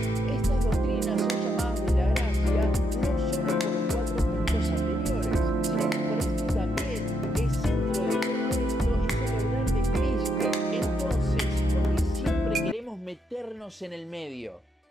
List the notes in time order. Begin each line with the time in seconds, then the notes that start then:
Already playing: A1 C3 A3 C4 E4 G4 B4
0.03 shaker
0.15 shaker
0.44 E1, shaker
0.61 shaker
0.71 F2 F3 G#3 D#4 F4 G4 C5, kick, shaker
1.02 shaker
1.14 G#3 D#4 F4
1.18 G4 D#5, high bongo, shaker
1.30 finger snap, shaker
1.59 kick, high bongo, shaker
1.76 shaker
1.88 C2, kick, shaker
2.16 finger snap, kick, high bongo, shaker
2.34 shaker
2.43 G#3 D#4 F4 G4, shaker
2.48 D5
2.62 high bongo
2.74 D#2, kick, shaker
2.92 shaker
3.01 D2 D3 A3 C4 D4 E4 F4 C5 E5, kick, shaker
3.33 shaker
3.45 A3 D4 E4, high bongo
3.50 F4 C5, shaker
3.61 finger snap, shaker
3.89 kick, high bongo, shaker
4.07 shaker
4.18 A1, kick, shaker
4.47 D2, finger snap, high bongo, shaker
4.65 shaker
4.77 shaker
5.05 A1, shaker
5.23 shaker
5.31 D2 A3 D4 E4 F4 C5, kick
5.35 shaker
5.64 shaker
5.75 A3 D4, high bongo
5.80 E4 F4 E5, shaker
5.92 finger snap, shaker
6.20 kick, high bongo, shaker
6.38 shaker
6.49 A1, kick, shaker
6.77 finger snap, kick, high bongo, shaker
6.96 shaker
7.08 shaker
7.23 high bongo
7.35 C2, kick, shaker
7.53 shaker
7.64 A1 C3 A3 C4 E4 G4 B4, kick, shaker
7.94 shaker
8.07 A3 C4 E4, high bongo
8.11 G4 B4, shaker
8.22 finger snap, shaker
8.51 kick, high bongo, shaker
8.69 shaker
8.80 E1, kick, shaker
9.09 A1, finger snap, high bongo, shaker
9.27 shaker
9.39 shaker
9.67 E1, shaker
9.84 shaker
9.93 F2 F3 G#3 D#4 F4 G4, kick, shaker
9.97 D#4 C5
10.25 shaker
10.38 G#3 D#4 F4, high bongo
10.42 G4 D#5, shaker
10.53 finger snap, shaker
10.82 kick, high bongo, shaker
10.99 shaker
11.11 C2, kick, shaker
11.39 finger snap, kick, high bongo, shaker
11.57 shaker
11.69 shaker
11.85 high bongo
11.97 D#2, kick, shaker
12.15 shaker
12.24 D2 D3 F3 A3 C4 D4 E4 C5 E5, kick, shaker
12.55 claves, shaker
12.68 A3